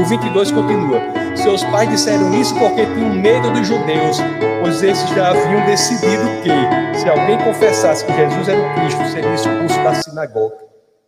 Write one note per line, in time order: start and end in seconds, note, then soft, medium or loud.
0.00 0.36 B2 medium
0.00 0.11 E4 medium
0.22 0.34 B3 medium
0.45 1.01 B2 medium
0.45 0.58 D4 medium
0.69 0.81 G#4 medium
0.92 1.05 F#4 medium
1.14 1.51 F#2 medium
1.14 1.27 E4 medium
1.39 1.51 F#4 medium
1.61 1.99 B2 medium
1.61 1.74 E4 medium
1.86 1.98 D4 medium
2.08 2.64 B2 medium
2.08 2.21 D4 medium
2.32 2.44 G#4 medium
2.56 2.68 F#4 medium
2.77 3.15 F#2 medium
2.77 2.91 E4 medium
3.01 3.14 F#4 medium
3.25 3.62 B2 medium
3.25 3.37 E4 medium
3.48 3.60 D4 medium
3.71 4.27 D3 medium
3.71 3.83 G#4 medium
3.95 4.08 F#4 medium
4.19 4.31 E4 medium
4.40 4.78 A2 medium
4.40 4.53 A4 medium
4.65 4.77 E4 medium
4.87 5.24 D3 medium
4.87 5.00 F#4 medium
5.10 5.23 E4 medium
5.33 5.89 D3 medium
5.33 5.46 G#4 medium
5.57 5.69 F#4 medium
5.79 5.92 E4 medium
6.03 6.39 A2 medium
6.03 6.15 A4 medium
6.26 6.38 E4 medium
6.48 6.85 D3 medium
6.48 6.61 F#4 medium
6.71 6.83 E4 medium
6.93 7.49 D3 medium
6.93 7.06 G#4 medium
7.16 7.28 F#4 medium
7.39 7.51 E4 medium
7.61 7.98 A2 medium
7.61 7.74 A4 medium
7.84 7.96 E4 medium
8.07 8.44 D3 medium
8.07 8.20 F#4 medium
8.31 8.43 E4 medium
8.53 9.09 D3 medium
8.53 8.65 G#4 medium
8.76 8.89 F#4 medium
9.00 9.12 E4 medium
9.22 9.59 A2 medium
9.22 9.35 A4 medium
9.45 9.58 E4 medium
9.68 10.02 D3 medium
9.68 9.81 F#4 medium
9.91 10.02 E4 medium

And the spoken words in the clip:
o 22 continua: Seus pais disseram isso porque tinham medo dos judeus, pois esses já haviam decidido que, se alguém confessasse que Jesus era o Cristo, seria expulso da sinagoga.